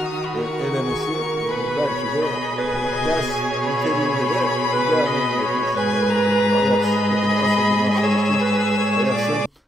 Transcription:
Already playing: D#3 F#4
0.06 D#6
0.25 B5
0.42 A#4 C#6
0.80 G#4
1.14 A#4
1.49 B2 G#4 B4 B5
1.86 C#5
2.22 D#5
2.56 B4 G#5
2.93 D#5
3.30 C#5
3.64 B5
4.72 B4
5.06 D#5
5.41 C#5
5.76 G#2 G#4 B4 G#5
6.11 A#5
6.82 D#5 B5
8.01 C#5 E6
8.41 B4
8.76 C#5
9.11 A#2 D5 D6

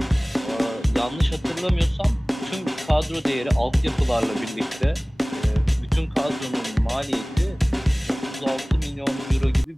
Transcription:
0.00 snare
0.11 kick, open hi-hat
0.35 snare, closed hi-hat
0.48 snare
0.60 snare, closed hi-hat
0.84 kick, closed hi-hat
0.96 snare, closed hi-hat
1.20 kick, closed hi-hat
1.32 closed hi-hat
1.44 snare
1.57 closed hi-hat
1.69 kick
1.81 kick, closed hi-hat
2.04 kick, closed hi-hat
2.29 snare, closed hi-hat
2.42 snare
2.53 closed hi-hat
2.66 snare
2.78 closed hi-hat
2.90 kick
3.02 closed hi-hat
3.14 closed hi-hat
3.25 snare, closed hi-hat
3.50 kick, closed hi-hat
3.73 kick, closed hi-hat
3.86 snare
3.98 kick, open hi-hat
4.23 snare, closed hi-hat
4.35 snare
4.47 closed hi-hat
4.60 snare
4.71 closed hi-hat
4.83 kick
4.96 closed hi-hat
5.20 snare, closed hi-hat
5.32 snare
5.43 kick, closed hi-hat
5.56 kick
5.68 kick, closed hi-hat
5.92 kick, closed hi-hat
6.16 snare, closed hi-hat
6.29 snare
6.42 closed hi-hat
6.53 snare
6.64 closed hi-hat
6.77 kick
6.89 closed hi-hat
7.02 closed hi-hat
7.13 snare, closed hi-hat
7.37 kick, closed hi-hat
7.61 kick, closed hi-hat
7.73 snare
7.86 kick, open hi-hat
8.09 snare, closed hi-hat
8.23 snare
8.34 closed hi-hat
8.46 snare
8.58 closed hi-hat
8.71 kick
8.82 closed hi-hat
9.07 snare, closed hi-hat
9.19 snare
9.30 kick, closed hi-hat
9.43 kick
9.55 kick, closed hi-hat

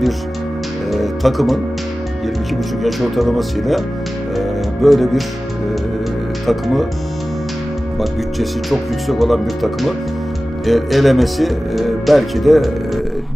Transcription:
Already playing: A#3 C#4 D#4 F#4 C#5
0.06 D#2 D#3, kick, closed hi-hat
0.35 A#3, closed hi-hat
0.63 C#4, snare, closed hi-hat
0.92 D#2 A#3, closed hi-hat
1.20 C#4, kick, closed hi-hat
1.49 D#2 A#3, closed hi-hat
1.78 C#4, snare, closed hi-hat
2.06 F#4, kick, closed hi-hat
2.35 A#1 A#2 F4 G#4, kick, closed hi-hat
2.63 G#3, closed hi-hat
2.92 C#4, snare, closed hi-hat
3.21 A#1 G#3, kick, closed hi-hat
3.49 C#4, kick, closed hi-hat
3.77 A#1 G#3, closed hi-hat
4.06 C#4, snare, closed hi-hat
4.34 G#1 F4, closed hi-hat
4.63 A#1 A#2, kick, closed hi-hat
4.92 G#3, closed hi-hat
5.20 C#4, snare, closed hi-hat
5.49 A#1 G#3, closed hi-hat
5.77 C#4, kick, closed hi-hat
6.05 A#1 G#3, closed hi-hat
6.34 C#4, snare, closed hi-hat
6.49 high tom
6.63 F4, closed hi-hat, mid tom
6.77 floor tom
6.91 D#2 D#3 A#3 D#4 F#4, kick, crash
7.20 A#3, closed hi-hat
7.49 C#4, snare, closed hi-hat
7.77 D#2 A#3, kick, closed hi-hat
8.06 C#4, kick, closed hi-hat
8.34 D#2 A#3, closed hi-hat
8.63 C#4, snare, closed hi-hat
8.92 C#2 F#4, closed hi-hat
9.21 D#2 D#3, kick, closed hi-hat
9.49 A#3, closed hi-hat
9.78 C#4, snare, closed hi-hat
10.06 D#2 A#3, closed hi-hat
10.35 C#4, kick, closed hi-hat
10.64 D#2 A#3, closed hi-hat
10.92 C#4, snare, closed hi-hat
11.21 F#4, kick, closed hi-hat
11.48 A#1 A#2 F4 G#4 C#5, kick, closed hi-hat
11.78 G#3, closed hi-hat
12.06 C#4, snare, closed hi-hat
12.35 A#1 G#3, kick, closed hi-hat
12.63 C#4, kick, closed hi-hat
12.92 A#1 G#3, closed hi-hat

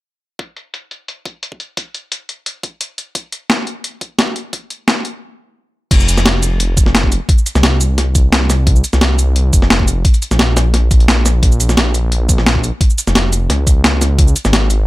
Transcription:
0.39 kick, closed hi-hat
0.57 closed hi-hat
0.74 closed hi-hat
0.91 closed hi-hat
1.08 closed hi-hat
1.26 kick, closed hi-hat
1.43 closed hi-hat
1.52 kick
1.60 closed hi-hat
1.77 kick, closed hi-hat
1.95 closed hi-hat
2.12 closed hi-hat
2.29 closed hi-hat
2.46 closed hi-hat
2.63 kick, closed hi-hat
2.81 closed hi-hat
2.98 closed hi-hat
3.15 kick, closed hi-hat
3.32 closed hi-hat
3.50 snare, closed hi-hat
3.67 closed hi-hat
3.84 closed hi-hat
4.01 kick, closed hi-hat
4.19 snare, closed hi-hat
4.28 kick
4.36 closed hi-hat
4.53 kick, closed hi-hat
4.70 closed hi-hat
4.88 snare, closed hi-hat
5.05 closed hi-hat
5.91 F1, kick, closed hi-hat, crash
6.00 shaker
6.08 closed hi-hat, shaker
6.18 snare, shaker
6.26 snare, closed hi-hat
6.43 closed hi-hat, shaker
6.60 closed hi-hat
6.77 kick, closed hi-hat, shaker
6.86 snare
6.95 snare, closed hi-hat
7.03 kick
7.12 closed hi-hat, shaker
7.29 kick, closed hi-hat
7.38 shaker
7.46 closed hi-hat, shaker
7.55 C2, snare, shaker
7.63 snare, closed hi-hat
7.81 closed hi-hat, shaker
7.98 snare, closed hi-hat
8.15 kick, closed hi-hat, shaker
8.32 snare, closed hi-hat
8.50 snare, closed hi-hat, shaker
8.67 kick, closed hi-hat
8.76 shaker
8.84 closed hi-hat, shaker
8.93 C2, snare, shaker
9.01 snare, closed hi-hat
9.19 closed hi-hat, shaker
9.36 closed hi-hat
9.53 F1, kick, closed hi-hat, shaker
9.62 snare
9.70 snare, closed hi-hat
9.79 kick
9.88 closed hi-hat, shaker
10.05 kick, closed hi-hat
10.14 closed hi-hat, shaker
10.22 closed hi-hat, shaker
10.31 A#1, snare, shaker
10.39 snare, closed hi-hat
10.57 snare, closed hi-hat, shaker
10.74 snare, closed hi-hat
10.91 A#1, kick, closed hi-hat, shaker
11.00 closed hi-hat
11.08 snare, closed hi-hat
11.26 snare, closed hi-hat, shaker
11.43 A#1, kick, closed hi-hat
11.52 shaker
11.60 closed hi-hat, shaker
11.69 snare, shaker
11.77 snare, closed hi-hat
11.95 closed hi-hat, shaker
12.12 closed hi-hat
12.29 kick, closed hi-hat, shaker
12.38 snare
12.46 snare, closed hi-hat
12.55 kick
12.64 closed hi-hat, shaker
12.81 kick, closed hi-hat
12.90 shaker
12.98 closed hi-hat, shaker
13.07 F1, snare, shaker
13.15 snare, closed hi-hat
13.33 closed hi-hat, shaker
13.50 C#2, snare, closed hi-hat
13.67 kick, closed hi-hat, shaker
13.84 snare, closed hi-hat
14.02 snare, closed hi-hat, shaker
14.19 kick, closed hi-hat
14.28 shaker
14.36 closed hi-hat, shaker
14.45 G#1, snare, shaker
14.53 snare, closed hi-hat
14.70 closed hi-hat, shaker

